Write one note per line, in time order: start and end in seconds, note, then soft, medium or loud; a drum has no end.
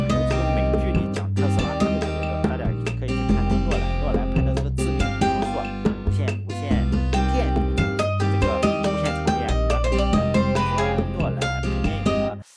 0.00 0.88 C2 medium
0.09 0.31 B3 medium
0.09 0.30 F4 medium
0.09 1.12 D#5 medium
0.09 high bongo soft
0.09 high conga medium
0.30 1.15 C3 medium
0.30 1.15 D#3 medium
0.30 1.16 G3 medium
0.30 1.16 C4 medium
0.30 1.16 G4 medium
0.30 high bongo medium
0.30 high conga soft
0.30 claves medium
0.52 high conga soft
0.74 high bongo medium
0.74 high conga medium
0.94 1.55 G2 medium
0.94 high bongo soft
0.94 high conga soft
0.94 low conga medium
0.94 claves medium
1.16 muted steel-string acoustic guitar stroke medium
1.16 high bongo medium
1.16 high conga soft
1.37 1.58 D#3 medium
1.37 1.58 G3 medium
1.37 1.58 C4 medium
1.37 1.58 G4 medium
1.37 high bongo soft
1.37 high conga soft
1.58 2.59 D#2 medium
1.58 1.79 D#3 soft
1.58 1.80 G3 soft
1.58 1.79 C4 soft
1.58 1.79 G4 soft
1.58 1.80 D5 medium
1.58 high bongo soft
1.58 low bongo medium
1.58 high conga soft
1.58 claves medium
1.80 2.00 D#3 soft
1.80 2.01 G3 medium
1.80 2.01 C4 medium
1.80 2.01 G4 medium
1.80 2.40 D#5 medium
1.80 high bongo soft
1.80 high conga medium
2.01 2.86 D#3 medium
2.01 2.86 G3 medium
2.01 2.87 C4 medium
2.01 2.87 G4 medium
2.01 high bongo medium
2.01 high conga soft
2.23 high conga soft
2.23 claves medium
2.44 high bongo medium
2.44 high conga medium
2.65 3.25 A#1 medium
2.65 high bongo soft
2.65 high conga soft
2.87 muted steel-string acoustic guitar stroke medium
2.87 high bongo medium
2.87 high conga soft
2.87 claves medium
3.08 3.28 G3 medium
3.08 3.29 C4 medium
3.08 3.29 G4 medium
3.08 high bongo soft
3.08 high conga soft
3.29 4.30 F1 medium
3.29 3.50 D#3 soft
3.29 3.50 G3 soft
3.29 3.50 C4 soft
3.29 3.48 G4 medium
3.29 high bongo soft
3.29 low bongo medium
3.29 high conga medium
3.50 3.72 G3 medium
3.50 3.71 C4 medium
3.50 3.71 G4 medium
3.50 high bongo soft
3.50 high conga medium
3.71 4.55 C3 medium
3.71 4.57 F3 medium
3.71 4.56 G#3 medium
3.71 4.56 C4 medium
3.71 4.57 G4 medium
3.71 high bongo medium
3.71 high conga soft
3.71 claves medium
3.94 high conga soft
4.14 high bongo medium
4.14 high conga medium
4.36 4.96 C2 medium
4.36 high bongo soft
4.36 high conga soft
4.36 low conga medium
4.36 claves medium
4.57 muted steel-string acoustic guitar stroke medium
4.57 high bongo medium
4.57 high conga soft
4.78 4.98 F3 medium
4.78 4.98 G#3 medium
4.78 4.99 C4 medium
4.78 4.99 G4 medium
4.78 high bongo soft
4.78 high conga soft
4.99 6.01 G1 medium
4.99 5.20 F3 soft
4.99 5.21 G#3 soft
4.99 5.21 C4 soft
4.99 5.20 G4 soft
4.99 5.21 F5 medium
4.99 high bongo soft
4.99 low bongo medium
4.99 high conga soft
4.99 claves medium
5.21 5.43 F3 medium
5.21 5.42 G#3 medium
5.21 5.42 C4 medium
5.21 5.42 G4 medium
5.21 5.82 G5 loud
5.21 high bongo soft
5.21 high conga medium
5.42 6.28 G3 medium
5.42 6.28 B3 medium
5.42 6.28 F4 medium
5.42 high bongo medium
5.42 high conga soft
5.65 high conga soft
5.65 claves medium
5.85 high bongo medium
5.85 high conga loud
6.07 6.67 G2 medium
6.07 high bongo soft
6.07 high conga soft
6.28 muted steel-string acoustic guitar stroke medium
6.28 high bongo medium
6.28 high conga soft
6.28 claves medium
6.49 6.70 B3 medium
6.49 6.70 F4 medium
6.49 high bongo soft
6.49 high conga soft
6.71 7.72 C2 medium
6.71 6.92 G3 medium
6.71 6.92 B3 soft
6.71 6.91 F4 medium
6.71 high bongo soft
6.71 low bongo medium
6.71 high conga medium
6.92 7.14 B3 medium
6.92 7.13 F4 medium
6.92 high bongo soft
6.92 high conga medium
7.13 7.98 C3 medium
7.13 7.98 D#3 medium
7.13 7.99 G3 medium
7.13 7.99 C4 medium
7.13 7.99 G4 medium
7.13 7.74 G5 medium
7.13 high bongo medium
7.13 high conga soft
7.13 claves medium
7.36 high conga soft
7.56 high bongo medium
7.56 high conga medium
7.78 8.38 G2 medium
7.78 7.99 F5 medium
7.78 high bongo soft
7.78 high conga soft
7.78 low conga medium
7.78 claves medium
7.99 8.20 D#5 medium
7.99 muted steel-string acoustic guitar stroke medium
7.99 high bongo medium
7.99 high conga soft
8.20 8.40 D#3 medium
8.20 8.40 G3 medium
8.20 8.41 C4 medium
8.20 8.41 G4 medium
8.20 high bongo soft
8.20 high conga soft
8.41 9.43 D#2 medium
8.41 8.62 D#3 soft
8.41 8.62 G3 medium
8.41 8.62 C4 soft
8.41 8.61 G4 medium
8.41 8.62 C5 medium
8.41 high bongo soft
8.41 low bongo medium
8.41 high conga soft
8.41 claves medium
8.62 8.82 D#3 soft
8.62 8.83 G3 medium
8.62 8.84 C4 medium
8.62 8.84 G4 medium
8.62 8.84 D#5 loud
8.62 high bongo soft
8.62 high conga medium
8.83 9.69 D#3 medium
8.83 9.70 G3 medium
8.83 9.71 C4 medium
8.83 9.71 G4 medium
8.83 9.05 D5 medium
8.83 high bongo medium
8.83 high conga soft
9.05 9.27 F5 medium
9.05 high conga soft
9.05 claves medium
9.27 9.48 G5 loud
9.27 high bongo medium
9.27 high conga medium
9.49 10.09 A#1 medium
9.49 9.70 D#5 medium
9.49 high bongo soft
9.49 high conga soft
9.70 9.84 D5 medium
9.70 muted steel-string acoustic guitar stroke medium
9.70 high bongo medium
9.70 high conga soft
9.70 claves medium
9.84 9.98 C5 medium
9.91 10.12 G3 medium
9.91 10.13 C4 medium
9.91 10.13 G4 medium
9.91 high bongo soft
9.91 high conga soft
9.99 10.13 D5 medium
10.13 11.14 F1 medium
10.13 10.34 D#3 soft
10.13 10.34 G3 soft
10.13 10.34 C4 soft
10.13 10.34 G4 medium
10.13 10.34 D#5 medium
10.13 high bongo soft
10.13 low bongo medium
10.13 high conga medium
10.34 10.56 G3 medium
10.34 10.56 C4 medium
10.34 10.55 G4 medium
10.34 10.55 C5 medium
10.34 high bongo soft
10.34 high conga medium
10.55 11.40 C3 medium
10.55 11.41 F3 medium
10.55 11.40 G#3 medium
10.55 11.41 C4 medium
10.55 11.42 G4 medium
10.55 10.77 B4 medium
10.55 high bongo medium
10.55 high conga soft
10.55 claves medium
10.77 10.91 G#4 loud
10.77 high conga soft
10.98 high bongo medium
10.98 high conga medium
11.19 11.80 C2 medium
11.19 high bongo soft
11.19 high conga soft
11.19 low conga medium
11.19 claves medium
11.41 12.02 F5 medium
11.41 muted steel-string acoustic guitar stroke medium
11.41 high bongo medium
11.41 high conga soft
11.63 11.83 F3 medium
11.63 11.84 G#3 medium
11.63 11.84 C4 medium
11.63 11.84 G4 medium
11.63 high bongo soft
11.63 high conga soft
11.84 12.24 G1 medium
11.84 12.05 F3 medium
11.84 12.05 G#3 medium
11.84 12.05 C4 soft
11.84 12.04 G4 medium
11.84 high bongo soft
11.84 low bongo medium
11.84 high conga soft
11.84 claves medium
12.05 12.27 F3 medium
12.05 12.27 G#3 medium
12.05 12.27 C4 medium
12.05 12.26 G4 medium
12.05 12.27 D#5 medium
12.05 high bongo soft
12.05 high conga medium